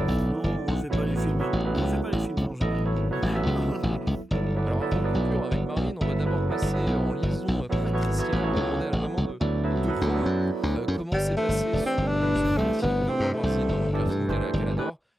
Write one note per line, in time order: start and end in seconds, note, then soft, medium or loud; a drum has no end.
0.00 0.80 F#3 medium
0.00 0.81 B3 medium
0.00 0.81 E4 medium
0.00 0.81 A4 medium
0.00 0.43 D5 medium
0.08 0.30 B1 medium
0.44 0.55 G1 medium
0.44 0.66 D5 medium
0.68 0.79 B1 medium
0.68 0.90 F#5 medium
0.81 muted slap bass stroke soft
0.90 1.29 A1 medium
0.90 1.12 F#3 medium
0.90 1.12 B3 medium
0.90 1.12 E4 medium
0.90 1.13 A4 medium
0.90 1.13 C#5 medium
1.15 1.37 F#3 medium
1.15 1.37 B3 medium
1.15 1.37 E4 medium
1.15 1.38 A4 medium
1.15 1.38 C#5 medium
1.29 1.40 G#1 medium
1.39 1.61 F#3 medium
1.39 1.61 B3 medium
1.39 1.62 E4 medium
1.39 1.62 A4 medium
1.39 1.62 C#5 medium
1.53 1.75 A1 medium
1.64 2.50 F#3 medium
1.64 2.50 B3 medium
1.64 2.50 E4 medium
1.64 2.51 A4 medium
1.64 2.51 B4 medium
1.77 2.00 C#2 medium
2.13 2.24 A1 medium
2.37 2.48 C#2 medium
2.50 muted slap bass stroke soft
2.60 2.97 A1 loud
2.60 2.82 F#3 medium
2.60 2.82 B3 medium
2.60 2.83 E4 medium
2.60 2.83 A4 medium
2.60 2.83 D#5 medium
2.85 3.07 F#3 medium
2.85 3.07 B3 medium
2.85 3.07 E4 medium
2.85 3.07 A4 medium
2.85 3.08 C#5 medium
2.97 3.09 G#1 medium
3.11 3.32 F#3 medium
3.11 3.32 B3 medium
3.11 3.32 E4 medium
3.11 3.33 A4 medium
3.11 3.33 C#5 medium
3.22 3.45 A1 medium
3.34 4.20 F#3 medium
3.34 4.20 B3 medium
3.34 4.20 E4 medium
3.34 4.20 A4 medium
3.34 4.20 E5 medium
3.46 3.69 C#2 medium
3.83 3.94 A1 medium
4.07 4.18 C#2 medium
4.19 muted slap bass stroke soft
4.31 4.67 G1 loud
4.31 4.53 F#3 medium
4.31 4.53 B3 medium
4.31 4.53 E4 medium
4.31 4.53 A4 medium
4.31 4.54 D5 medium
4.55 4.77 F#3 medium
4.55 4.77 B3 medium
4.55 4.77 E4 medium
4.55 4.78 A4 medium
4.55 4.78 D5 medium
4.67 4.79 F#1 medium
4.80 5.01 F#3 medium
4.80 5.02 B3 medium
4.80 5.02 E4 medium
4.80 5.02 A4 medium
4.80 5.02 D5 medium
4.91 5.14 G1 medium
5.03 5.89 F#3 medium
5.03 5.90 B3 medium
5.03 5.90 E4 medium
5.03 5.90 A4 medium
5.03 5.90 D5 medium
5.15 5.38 B1 medium
5.51 5.63 G1 medium
5.76 5.87 B1 medium
5.88 muted slap bass stroke soft
6.00 6.37 G1 loud
6.00 6.22 F#3 medium
6.00 6.22 B3 medium
6.00 6.23 E4 medium
6.00 6.23 A4 medium
6.00 6.23 E5 medium
6.25 6.47 F#3 medium
6.25 6.47 B3 medium
6.25 6.47 E4 medium
6.25 6.47 A4 medium
6.25 6.48 B4 medium
6.37 6.49 F#1 medium
6.49 6.71 F#3 medium
6.49 6.71 B3 medium
6.49 6.72 E4 medium
6.49 6.72 A4 medium
6.49 6.72 D5 medium
6.62 6.85 G1 medium
6.73 7.60 F#3 medium
6.73 7.59 B3 medium
6.73 7.60 E4 medium
6.73 7.60 A4 medium
6.73 7.60 B4 medium
6.87 7.09 B1 medium
7.23 7.34 G1 medium
7.48 7.59 B1 medium
7.60 muted slap bass stroke soft
7.69 8.08 A1 loud
7.69 7.92 F#3 medium
7.69 7.92 B3 medium
7.69 7.92 E4 medium
7.69 7.92 A4 medium
7.69 7.93 C#5 medium
7.93 8.16 F#3 medium
7.93 8.16 B3 medium
7.93 8.16 E4 medium
7.93 8.16 A4 medium
7.93 8.17 C#5 medium
8.08 8.20 G#1 medium
8.18 8.40 F#3 medium
8.18 8.41 B3 medium
8.18 8.41 E4 medium
8.18 8.41 A4 medium
8.18 8.41 C#5 medium
8.32 8.55 A1 medium
8.42 9.29 F#3 medium
8.42 9.29 B3 medium
8.42 9.30 E4 medium
8.42 9.30 A4 medium
8.42 9.30 C#5 medium
8.56 8.79 C#2 medium
8.93 9.04 A1 medium
9.17 9.29 C#2 medium
9.29 muted slap bass stroke soft
9.40 9.77 D2 loud
9.40 9.62 F#3 medium
9.40 9.62 B3 medium
9.40 9.63 E4 medium
9.40 9.63 A4 medium
9.40 9.63 D5 medium
9.63 9.86 F#3 medium
9.63 9.87 B3 medium
9.63 9.87 E4 medium
9.63 9.87 A4 medium
9.63 9.87 E5 medium
9.77 9.89 C2 medium
9.88 10.10 F#3 medium
9.88 10.11 B3 medium
9.88 10.11 E4 medium
9.88 10.11 A4 medium
9.88 10.11 B4 medium
10.01 10.25 D2 medium
10.12 10.99 F#3 medium
10.12 11.00 B3 medium
10.12 11.00 E4 medium
10.12 11.00 A4 medium
10.12 11.01 D5 medium
10.26 10.49 F#2 medium
10.63 10.75 D2 medium
10.88 10.99 F#2 medium
11.00 muted slap bass stroke soft
11.12 11.35 G1 medium
11.12 11.36 G3 medium
11.36 11.68 E3 medium
11.36 11.69 A3 medium
11.36 11.82 A3 medium
11.36 11.69 D4 medium
11.36 11.69 G4 medium
11.36 11.69 C5 medium
11.48 11.60 G1 medium
11.72 11.84 F1 medium
11.72 12.16 E3 medium
11.72 12.16 A3 medium
11.72 12.16 D4 medium
11.72 12.16 G4 medium
11.72 12.17 D5 medium
11.85 12.10 C4 medium
11.85 muted slap bass stroke soft
11.98 12.32 G1 medium
12.08 12.59 D4 medium
12.20 12.54 E3 medium
12.20 12.54 A3 medium
12.20 12.54 D4 medium
12.20 12.55 G4 medium
12.20 12.55 B4 medium
12.35 12.58 G1 medium
12.57 12.70 C2 medium
12.57 13.01 E3 medium
12.57 12.82 A3 medium
12.57 13.01 A3 medium
12.57 13.02 D4 medium
12.57 13.02 G4 medium
12.57 13.03 C5 medium
12.82 13.06 G1 medium
12.82 13.10 B3 medium
13.07 13.40 E3 medium
13.07 13.40 A3 medium
13.07 13.32 C4 medium
13.07 13.40 D4 medium
13.07 13.40 G4 medium
13.07 13.41 C5 medium
13.20 13.31 G2 medium
13.34 14.02 A3 medium
13.43 13.67 C2 medium
13.43 13.87 E3 medium
13.43 13.87 A3 medium
13.43 13.88 D4 medium
13.43 13.88 G4 medium
13.43 13.88 C5 medium
13.69 14.07 G1 medium
13.93 14.25 E3 medium
13.93 14.25 A3 medium
13.93 14.26 D4 medium
13.93 14.26 G4 medium
13.93 14.26 A4 medium
14.06 14.30 G2 medium
14.28 14.41 G1 medium
14.28 14.72 E3 medium
14.28 14.72 A3 medium
14.28 14.73 D4 medium
14.28 14.73 G4 medium
14.28 14.73 C5 medium
14.54 14.77 G1 medium
14.76 14.90 E3 medium
14.76 14.90 A3 medium
14.76 14.90 D4 medium
14.76 14.90 G4 medium
14.76 14.90 B4 medium